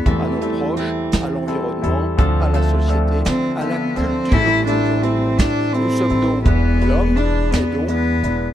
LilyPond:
<<
  \new Staff \with { instrumentName = "Grand piano" } { \time 6/8 \key a \minor \tempo 4. = 56 <g c' e' a'>8 <g c' e' a'>8 <g c' e' a'>8 r8 <g c' e' a'>8 <g c' e' a'>8 | <f c' d' a'>8 <f c' d' a'>8 <f c' d' a'>8 r8 <f c' d' a'>8 <f c' d' a'>8 | <g c' e' a'>8 <g c' e' a'>8 <g c' e' a'>8 r8 <g c' e' a'>8 <g c' e' a'>8 | <gis d' e' b'>8 <gis d' e' b'>8 <gis d' e' b'>8 r8 <gis d' e' b'>8 <gis d' e' b'>8 | }
  \new Staff \with { instrumentName = "Grand piano" } { \clef bass \time 6/8 \key a \minor <e, e>2. | <d, d>2. | <a,, a,>2. | <e, e>2. | }
  \new Staff \with { instrumentName = "Cello" } { \time 6/8 \key a \minor a4 r2 | r4. c'8 b8 c'8 | e'8 d'8 c'8 d'8 c'4 | b4 d'8 b8 b4 | }
  \new Staff \with { instrumentName = "Steel-string acoustic guitar" } { \time 6/8 \key a \minor e8 a8 c'2 | f8 a2~ a8 | e8 a8 c'2 | b8 b8 d'2 | }
  \new Staff \with { instrumentName = "Upright bass" } { \clef bass \time 6/8 \key a \minor e,4. e4 e,8 | d,4. d4 d,8 | a,,4. a,4 a,,8 | e,,4. e,4 e,,8 | }
  \new DrumStaff \with { instrumentName = "Drums" } \drummode { \time 6/8 <hh bd>8 hh8 hh8 <hh sn>8 hh8 hh8 | <hh bd>8 hh8 hh8 <hh sn>8 hh8 hh8 | <hh bd>8 hh8 hh8 <hh bd sn>8 hh8 hh8 | <hh bd>8 hh8 hh8 <hh sn>8 hh8 hh8 | }
>>